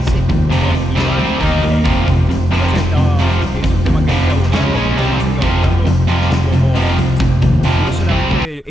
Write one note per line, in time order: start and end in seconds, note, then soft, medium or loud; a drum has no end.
0.00 0.94 F3 medium
0.00 1.38 C4 medium
0.00 1.39 G4 medium
0.07 0.27 F1 medium
0.07 0.27 F2 medium
0.07 0.27 C3 medium
0.07 kick loud
0.07 open hi-hat medium
0.29 0.50 D#2 medium
0.29 0.48 F2 medium
0.29 0.50 C3 medium
0.29 kick medium
0.29 open hi-hat soft
0.49 0.72 F1 medium
0.49 0.71 F2 medium
0.49 0.72 C3 medium
0.49 0.73 F3 medium
0.49 open hi-hat medium
0.73 0.95 F1 medium
0.73 0.94 F2 medium
0.73 0.94 C3 medium
0.73 open hi-hat soft
0.96 1.16 C2 medium
0.96 1.17 C3 medium
0.96 1.18 G3 medium
0.96 1.18 C4 medium
0.96 1.41 D5 medium
0.96 snare loud
0.96 open hi-hat medium
1.18 1.41 D2 medium
1.18 1.40 C3 medium
1.18 1.40 G3 medium
1.18 1.41 C4 loud
1.18 open hi-hat soft
1.40 1.61 D#2 medium
1.40 1.62 D#3 medium
1.40 1.62 A#3 medium
1.40 1.63 D#4 medium
1.40 1.87 D#4 medium
1.40 1.86 A#4 medium
1.40 1.86 F5 medium
1.40 kick medium
1.40 open hi-hat medium
1.63 1.83 D#2 medium
1.63 1.83 D#3 medium
1.63 1.84 A#3 medium
1.63 open hi-hat soft
1.84 2.06 F1 medium
1.84 2.06 F2 medium
1.84 2.06 C3 medium
1.84 2.07 F3 medium
1.84 4.52 F3 medium
1.84 4.51 C4 medium
1.84 4.51 G4 medium
1.84 kick loud
1.84 open hi-hat medium
2.07 2.28 F1 medium
2.07 2.28 F2 medium
2.07 2.28 C3 medium
2.07 kick medium
2.07 open hi-hat soft
2.29 2.50 F1 medium
2.29 2.50 F2 medium
2.29 2.50 C3 medium
2.29 open hi-hat medium
2.51 2.72 F1 medium
2.51 2.73 F2 medium
2.51 2.73 C3 medium
2.51 2.74 F3 medium
2.51 open hi-hat medium
2.74 2.95 F1 medium
2.74 2.95 F2 medium
2.74 2.95 C3 medium
2.74 snare loud
2.74 open hi-hat medium
2.96 3.17 F1 medium
2.96 3.18 F2 medium
2.96 3.17 C3 medium
2.96 open hi-hat soft
3.19 3.39 F1 medium
3.19 3.41 F2 medium
3.19 3.41 C3 loud
3.19 3.42 F3 loud
3.19 open hi-hat medium
3.41 3.62 C2 medium
3.41 3.62 F2 medium
3.41 3.62 C3 medium
3.41 open hi-hat soft
3.64 3.84 F1 medium
3.64 3.84 F2 medium
3.64 3.85 C3 medium
3.64 kick loud
3.64 open hi-hat medium
3.86 4.07 D#2 medium
3.86 4.07 F2 medium
3.86 4.07 C3 medium
3.86 kick medium
3.86 open hi-hat medium
4.08 4.28 F1 medium
4.08 4.30 F2 medium
4.08 4.30 C3 loud
4.08 4.30 F3 medium
4.08 open hi-hat medium
4.30 4.51 F1 medium
4.30 4.52 F2 medium
4.30 4.52 C3 medium
4.30 open hi-hat medium
4.42 snare soft
4.52 4.73 C#2 medium
4.52 4.74 C#3 medium
4.52 4.75 G#3 medium
4.52 4.75 C#4 loud
4.52 4.99 C#4 medium
4.52 4.98 G#4 medium
4.52 4.99 D#5 medium
4.52 snare loud
4.52 open hi-hat medium
4.74 4.95 A#1 medium
4.74 4.96 C#3 loud
4.74 4.97 G#3 loud
4.74 4.97 C#4 loud
4.74 open hi-hat soft
4.97 5.18 C2 medium
4.97 5.19 C3 medium
4.97 5.19 G3 medium
4.97 5.19 C4 loud
4.97 8.45 C4 medium
4.97 8.06 G4 medium
4.97 5.43 D5 medium
4.97 open hi-hat medium
5.20 5.43 C2 medium
5.20 5.40 C3 medium
5.20 5.41 G3 medium
5.20 open hi-hat soft
5.42 5.62 F1 medium
5.42 5.64 F2 medium
5.42 5.64 C3 medium
5.42 8.07 F3 medium
5.42 5.64 F3 loud
5.42 kick loud
5.42 open hi-hat medium
5.64 5.84 F1 medium
5.64 5.85 F2 medium
5.64 5.85 C3 medium
5.64 kick medium
5.64 open hi-hat soft
5.86 6.07 F1 medium
5.86 6.07 F2 medium
5.86 6.07 C3 medium
5.86 open hi-hat medium
6.08 6.29 F1 medium
6.08 6.30 F2 medium
6.08 6.30 C3 medium
6.08 6.31 F3 medium
6.08 open hi-hat medium
6.20 snare soft
6.31 6.51 F1 medium
6.31 6.52 F2 medium
6.31 6.52 C3 medium
6.31 snare loud
6.31 open hi-hat medium
6.53 6.74 F1 medium
6.53 6.73 F2 medium
6.53 6.74 C3 medium
6.53 open hi-hat soft
6.74 6.96 F1 medium
6.74 6.96 F2 medium
6.74 6.97 C3 medium
6.74 6.97 F3 loud
6.74 open hi-hat medium
6.98 7.18 C2 medium
6.98 7.18 F2 medium
6.98 7.19 C3 medium
6.98 open hi-hat soft
7.19 7.40 F1 medium
7.19 7.40 F2 medium
7.19 7.40 C3 medium
7.19 kick loud
7.19 open hi-hat medium
7.42 7.62 D#2 medium
7.42 7.62 F2 medium
7.42 7.63 C3 medium
7.42 kick medium
7.42 open hi-hat medium
7.63 7.85 F1 medium
7.63 7.86 F2 medium
7.63 7.85 C3 loud
7.63 7.87 F3 medium
7.63 open hi-hat medium
7.86 8.06 F1 medium
7.86 8.07 F2 medium
7.86 8.07 C3 medium
7.86 open hi-hat soft
7.98 snare soft
8.09 8.29 C2 medium
8.09 8.31 C3 medium
8.09 8.31 G3 medium
8.09 8.31 C4 loud
8.09 8.45 G4 medium
8.09 8.45 D5 medium
8.09 kick medium
8.31 8.45 D2 medium
8.31 8.45 C3 loud
8.31 8.45 G3 loud
8.31 kick medium
8.35 8.45 C4 loud
8.42 kick medium